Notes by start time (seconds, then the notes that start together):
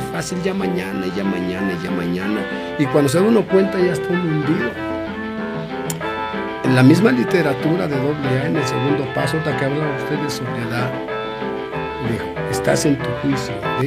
Already playing: C4 E4 G4
0.13 short guiro
0.29 G2, high conga, long guiro
0.59 G2 C4 E4 G4, high conga, short guiro
0.78 short guiro
0.92 F2 C4, high conga, long guiro
1.08 C4 F4 A4
1.23 C4 E4 F4 G4, high conga, short guiro
1.41 short guiro
1.56 C3 F4, high conga, long guiro
1.72 C4
1.87 C3 C4 F4 A4, high conga, short guiro
2.03 short guiro
2.19 F2 D4, high conga, long guiro
2.35 C4 F4 B4
2.51 C4 F4 A4, high conga, short guiro
2.68 short guiro
2.83 C3 C4, high conga, long guiro
3.14 C3 C4 F4 A4, high conga, short guiro
3.32 short guiro
3.47 A2 E4, high conga, long guiro
3.62 C4 E4 A4
3.78 C4 E4 G4 B4, high conga, short guiro
3.95 short guiro
4.11 E2 A4, high conga, long guiro
4.27 G4
4.42 E2 C4 E4 A4, high conga, short guiro
4.58 D4, short guiro
4.74 A2 E4, high conga, long guiro
4.89 C4 E4 A4
5.06 A3 C4 E4 A4, high conga, short guiro
5.22 short guiro
5.37 E2, high conga, long guiro
5.54 low conga
5.69 E2 C4 E4 G4, short guiro
5.84 low conga, short guiro
6.00 A2 E4 A4, cowbell, high conga, long guiro
6.17 C4 E4 A4
6.32 C4 E4 G4 A4, cowbell, high conga, short guiro
6.48 short guiro
6.63 C3 E4 A4, cowbell, high conga, low conga, long guiro
6.81 E2
6.95 E2 C4 E4 A4, cowbell, high conga, low conga, low timbale, short guiro
7.05 A4
7.11 C4 D4 E4 G4 A4, short guiro
7.28 G2, cowbell, high conga, low conga, long guiro
7.44 B3 D4 G4
7.59 B3 D4 E4 G4, cowbell, high conga, short guiro
7.75 short guiro
7.91 B2 B3 D4, cowbell, high conga, low conga, long guiro
8.07 D3 A3 C4
8.23 D3 G3 B3 D4 G4, cowbell, high conga, low conga, short guiro
8.39 B3 D4 A4, short guiro
8.55 C3 E4 A4, cowbell, high conga, long guiro
8.71 C4 E4 G4
8.86 C4 E4 G4, cowbell, high conga, short guiro
9.03 F4 A4, short guiro
9.18 E3, cowbell, high conga, low conga, long guiro
9.34 G2
9.49 E3 C4 E4 G4, cowbell, high conga, low timbale, short guiro
9.65 C4 E4 G4, short guiro
9.82 A2, cowbell, high conga, long guiro
9.98 C4 E4 A4
10.13 C4 E4 A4, cowbell, high conga, short guiro
10.29 A3 C4, short guiro
10.45 C3, cowbell, high conga, low conga, long guiro
10.61 E2, high timbale
10.71 high timbale
10.76 E2 C4 E4 A4, cowbell, high conga, short guiro
10.82 low timbale
10.92 C4 E4 A4, low timbale, short guiro
11.08 A2 E4 A4, cowbell, high conga, long guiro
11.24 C4 E4 A4
11.40 C4 E4 G4 A4, cowbell, high conga, short guiro
11.56 short guiro
11.71 C3 E4 A4, cowbell, high conga, low conga, long guiro
11.88 E2
12.03 E2 C4 E4 A4, cowbell, high conga, low conga, low timbale, short guiro
12.18 C4 E4 A4, short guiro
12.36 G2, cowbell, high conga, low conga, long guiro
12.51 B3 D4 G4
12.67 B3 D4 E4 F4, cowbell, high conga, short guiro
12.83 short guiro
12.99 B2 B3 D4, cowbell, high conga, low conga, long guiro
13.15 D3
13.31 D3 G3 B3 D4 G4, cowbell, high conga, low timbale, short guiro
13.47 B3 D4 F4, short guiro
13.63 C3 E4 A4, cowbell, high conga, low conga, long guiro
13.78 C4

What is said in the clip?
fácil ya mañana, ya mañana, ya mañana. Y cuando se da uno cuenta ya está un hundido. En la misma literatura de doble en el segundo paso, ahorita que hablaba usted de sobriedad, dijo, estás en tu juicio. De